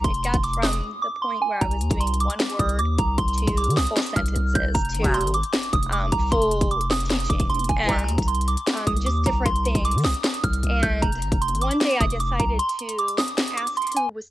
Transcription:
0.04 808-style bass F1, synth bell C6, kick, closed hi-hat
0.14 closed hi-hat
0.24 closed hi-hat
0.34 808-style bass F1, kick, closed hi-hat
0.44 synth bell D6, closed hi-hat
0.53 closed hi-hat
0.63 synth bell D#6, snare, clap, open hi-hat
0.73 closed hi-hat
1.02 synth bell D6
1.22 synth bell C6
1.42 synth bell G#5
1.61 808-style bass C2, synth bell A#5, kick, closed hi-hat
1.71 closed hi-hat
1.81 808-style bass D#2, closed hi-hat
1.91 808-style bass C2, kick, closed hi-hat
2.00 synth bell C6, closed hi-hat
2.07 closed hi-hat
2.14 closed hi-hat
2.20 synth bell D6, closed hi-hat
2.30 closed hi-hat
2.40 snare, clap, closed hi-hat
2.50 closed hi-hat
2.59 808-style bass C2, synth bell D#6, kick, closed hi-hat
2.69 closed hi-hat
2.79 808-style bass D#2, synth bell D6, closed hi-hat
2.98 808-style bass C2, synth bell A#5, kick, closed hi-hat
3.18 808-style bass C2, synth bell C6, kick, closed hi-hat
3.28 closed hi-hat
3.38 closed hi-hat
3.47 808-style bass C2, kick, closed hi-hat
3.57 synth bell D6, closed hi-hat
3.64 808-style bass D#3, closed hi-hat
3.70 closed hi-hat
3.77 808-style bass C2, synth bell D#6, snare, clap, open hi-hat
3.87 closed hi-hat
3.96 snare, clap, closed hi-hat
4.06 closed hi-hat
4.16 808-style bass C2, synth bell F6, kick, closed hi-hat
4.26 closed hi-hat
4.36 808-style bass C2, closed hi-hat
4.55 808-style bass C2, synth bell G6, kick, closed hi-hat
4.75 808-style bass F1, synth bell A#5, kick, closed hi-hat
4.85 closed hi-hat
4.95 808-style bass G#1, closed hi-hat
5.04 808-style bass F1, kick, closed hi-hat
5.14 synth bell C6, closed hi-hat
5.21 808-style bass G#1, closed hi-hat
5.27 closed hi-hat
5.34 synth bell D6, closed hi-hat
5.43 closed hi-hat
5.53 snare, clap, closed hi-hat
5.63 closed hi-hat
5.73 808-style bass F1, synth bell D#6, kick, closed hi-hat
5.83 closed hi-hat
5.92 synth bell D6, closed hi-hat
6.12 808-style bass C2, synth bell A#5, kick, closed hi-hat
6.32 808-style bass F1, synth bell C6, kick, closed hi-hat
6.42 closed hi-hat
6.51 closed hi-hat
6.61 808-style bass F1, kick, closed hi-hat
6.71 synth bell D6, closed hi-hat
6.81 closed hi-hat
6.91 synth bell D#6, snare, clap, open hi-hat
7.00 closed hi-hat
7.10 snare, clap, closed hi-hat
7.20 closed hi-hat
7.29 808-style bass F1, synth bell D6, kick, closed hi-hat
7.40 kick, closed hi-hat
7.50 808-style bass F1, synth bell C6, closed hi-hat
7.54 closed hi-hat
7.59 closed hi-hat
7.64 closed hi-hat
7.69 808-style bass F1, synth bell G#5, kick, closed hi-hat
7.89 808-style bass C2, synth bell A#5, kick, closed hi-hat
7.99 closed hi-hat
8.08 808-style bass D#2, closed hi-hat
8.18 808-style bass C2, kick, closed hi-hat
8.28 synth bell C6, closed hi-hat
8.35 closed hi-hat
8.41 closed hi-hat
8.48 synth bell D6, closed hi-hat
8.57 closed hi-hat
8.67 snare, clap, closed hi-hat
8.77 closed hi-hat
8.87 808-style bass C2, synth bell D#6, kick, closed hi-hat
8.97 closed hi-hat
9.06 808-style bass D#2, synth bell D6, closed hi-hat
9.26 808-style bass C2, synth bell A#5, kick, closed hi-hat
9.45 808-style bass C2, synth bell C6, kick, closed hi-hat
9.56 closed hi-hat
9.65 closed hi-hat
9.75 808-style bass C2, kick, closed hi-hat
9.85 synth bell D6, closed hi-hat
9.91 808-style bass D#3, closed hi-hat
9.98 closed hi-hat
10.04 808-style bass C2, synth bell D#6, snare, clap, open hi-hat
10.14 closed hi-hat
10.24 snare, clap, closed hi-hat
10.34 closed hi-hat
10.44 808-style bass C2, synth bell F6, kick, closed hi-hat
10.53 closed hi-hat
10.63 808-style bass C2, closed hi-hat
10.83 808-style bass C2, synth bell G6, kick, closed hi-hat
11.02 808-style bass F1, synth bell A#5, kick, closed hi-hat
11.12 closed hi-hat
11.22 808-style bass G#1, closed hi-hat
11.32 808-style bass F1, kick, closed hi-hat
11.41 synth bell C6, closed hi-hat
11.48 808-style bass G#1, closed hi-hat
11.55 closed hi-hat
11.61 synth bell D6, closed hi-hat
11.71 closed hi-hat
11.81 snare, clap, closed hi-hat
11.91 closed hi-hat
12.00 808-style bass F1, synth bell D#6, kick, closed hi-hat
12.10 closed hi-hat
12.20 synth bell D6, closed hi-hat
12.39 808-style bass C2, synth bell A#5, kick, closed hi-hat
12.59 synth bell C6, closed hi-hat
12.69 closed hi-hat
12.79 closed hi-hat
12.89 closed hi-hat
12.99 synth bell D6, closed hi-hat
13.08 closed hi-hat
13.18 synth bell D#6, snare, clap, open hi-hat
13.28 closed hi-hat
13.38 snare, clap, closed hi-hat
13.48 closed hi-hat
13.57 synth bell D6, closed hi-hat
13.67 closed hi-hat
13.77 synth bell C6, closed hi-hat
13.82 closed hi-hat
13.87 closed hi-hat
13.92 closed hi-hat
13.96 synth bell G#5, closed hi-hat

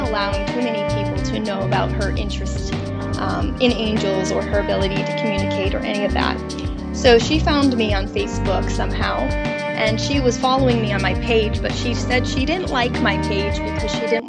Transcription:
Already playing: upright bass G1, synth drone D3 D5, cello D4
0.04 steel tongue drum G3, kick, shaker
0.20 steel tongue drum A#3, shaker
0.32 steel tongue drum G3, kick, darbuka tek, shaker
0.47 steel tongue drum A#3, cello D#4, snare, shaker
0.59 steel tongue drum G3, cello D4, shaker
0.76 steel tongue drum A#3, shaker
0.88 upright bass A#1, steel tongue drum D4, shaker
1.04 steel tongue drum F#3, darbuka ka, shaker
1.16 upright bass C2, synth drone D#3, steel tongue drum G3, cello C4, kick, shaker
1.32 steel tongue drum A3, shaker
1.43 steel tongue drum G3, cello A#3, shaker
1.60 upright bass C2, steel tongue drum F#4, shaker
1.72 steel tongue drum C4, snare, darbuka tek, shaker
1.88 steel tongue drum A3, darbuka ka, shaker
2.00 steel tongue drum D4, shaker
2.16 steel tongue drum F#3, synth drone C4, kick, shaker
2.28 steel tongue drum G3, darbuka tek, shaker
2.44 steel tongue drum A3, shaker
2.55 steel tongue drum G4, kick, darbuka dum, shaker
2.72 upright bass G1, steel tongue drum F#3, snare, shaker
2.84 steel tongue drum C4, shaker
3.00 steel tongue drum A3, darbuka tek, shaker
3.12 steel tongue drum D4, darbuka dum, shaker
3.28 steel tongue drum F#3, darbuka ka, shaker
3.40 upright bass D#2, steel tongue drum G3, kick, shaker
3.56 steel tongue drum G3, shaker
3.68 steel tongue drum G4, kick, shaker
3.84 upright bass D#2, steel tongue drum F#3, shaker
3.96 cello D#4, steel tongue drum G4, snare, shaker
4.12 steel tongue drum A#3, darbuka tek, shaker
4.24 steel tongue drum A3, shaker
4.40 steel tongue drum A#3, cello D4, darbuka tek, shaker
4.53 steel tongue drum G3, cello D#4, kick, shaker
4.68 steel tongue drum A#3, shaker
4.75 cello D#4
4.81 steel tongue drum G3, cello D4, kick, darbuka tek, shaker
4.96 steel tongue drum A#3, snare, shaker
5.09 steel tongue drum G3, shaker
5.24 steel tongue drum A#3, shaker
5.36 upright bass G2, steel tongue drum D4, shaker
5.52 steel tongue drum F#3, darbuka ka, shaker
5.65 upright bass D2, synth drone D3, steel tongue drum F#3, cello C4, kick, shaker
5.80 steel tongue drum A3, shaker
5.86 synth drone F#3
5.91 steel tongue drum F#3, synth drone C4, shaker
6.09 upright bass D2, steel tongue drum F#4, shaker
6.21 cello A3, synth drone A3, steel tongue drum C4, snare, darbuka tek, shaker
6.37 steel tongue drum A3, darbuka ka, shaker
6.49 steel tongue drum D4, shaker
6.65 steel tongue drum F#3, synth drone F#4, kick, shaker
6.77 steel tongue drum F#3, cello F#3, darbuka tek, shaker
6.93 steel tongue drum A3, shaker
7.05 steel tongue drum F#3, kick, darbuka dum, shaker
7.21 upright bass A1, steel tongue drum F#3, snare, shaker
7.33 upright bass C2, steel tongue drum A3, shaker
7.48 upright bass D2, steel tongue drum A3, darbuka tek, shaker
7.61 steel tongue drum F#4, darbuka dum, shaker
7.77 steel tongue drum D4, darbuka ka, shaker
7.89 upright bass G1, steel tongue drum G3, kick, shaker
8.05 steel tongue drum G3, shaker
8.17 cello A#3, steel tongue drum G4, kick, shaker
8.33 upright bass G1, steel tongue drum F#3, shaker
8.45 steel tongue drum G4, snare, shaker
8.61 steel tongue drum A#3, darbuka tek, shaker
8.73 steel tongue drum A3, shaker
8.89 steel tongue drum A#3, synth drone D5, darbuka tek, shaker
9.01 steel tongue drum G3, cello D4, kick, shaker
9.17 steel tongue drum A#3, shaker
9.29 steel tongue drum G3, kick, darbuka tek, shaker
9.45 steel tongue drum A#3, snare, shaker
9.57 steel tongue drum G3, shaker
9.73 steel tongue drum A#3, shaker
9.85 upright bass A#1, steel tongue drum D4, shaker
10.01 steel tongue drum F#3, darbuka ka, shaker
10.13 upright bass C2, synth drone D#3, steel tongue drum G3, cello C4, kick, shaker
10.29 steel tongue drum A3, shaker
10.41 steel tongue drum G3, cello A#3, shaker
10.57 upright bass C2, steel tongue drum F#4, shaker
10.69 steel tongue drum C4, snare, darbuka tek, shaker
10.85 steel tongue drum A3, darbuka ka, shaker
10.91 synth drone C4
10.97 steel tongue drum D4, shaker
11.13 steel tongue drum F#3, kick, shaker
11.25 steel tongue drum G3, darbuka tek, shaker
11.41 steel tongue drum A3, shaker
11.53 steel tongue drum G4, kick, darbuka dum, shaker
11.69 upright bass G1, steel tongue drum F#3, snare, shaker
11.82 steel tongue drum C4, shaker
11.97 steel tongue drum A3, darbuka tek, shaker
12.09 steel tongue drum D4, darbuka dum, shaker
12.25 steel tongue drum F#3, darbuka ka, shaker
12.38 upright bass D#2, steel tongue drum G3, kick, shaker
12.54 steel tongue drum G3, shaker
12.66 steel tongue drum G4, kick, shaker
12.81 upright bass D#2, steel tongue drum F#3, shaker
12.94 cello D#4, steel tongue drum G4, snare, shaker
13.09 steel tongue drum A#3, darbuka tek, shaker
13.22 steel tongue drum A3, shaker
13.37 steel tongue drum A#3, cello D4, darbuka tek, shaker
13.50 steel tongue drum G3, cello D#4, kick, shaker
13.66 steel tongue drum A#3, shaker
13.78 steel tongue drum G3, cello D4, kick, darbuka tek, shaker
13.94 steel tongue drum A#3, snare, shaker
14.06 steel tongue drum G3, shaker

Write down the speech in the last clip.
allowing too many people to know about her interest um, in angels or her ability to communicate or any of that. Mhm. So she found me on Facebook somehow. Mhm. And she was following me on my page, but she said she didn't like my page because she didn't